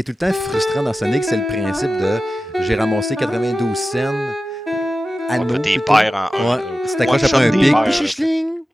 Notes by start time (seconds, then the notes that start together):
0.30 G4
0.54 A4
1.04 F#4
1.28 E4
1.65 D4
1.78 F#4
2.04 A4
2.54 F#4
2.80 E4
3.17 D4
3.30 F#4
3.54 G4
3.84 G4
3.91 G#4
4.67 E4
5.05 F#4
5.19 E4
5.43 A4
6.33 G4
6.58 G4
6.71 F#4
6.94 E4
7.32 D4
7.69 D4
7.84 F4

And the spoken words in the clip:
est tout le temps frustrant dans Sonic, c'est le principe de j'ai ramassé 92 cents anneaux. Ouais, tes en un. Ouais, euh, t'accroches après un pic, puis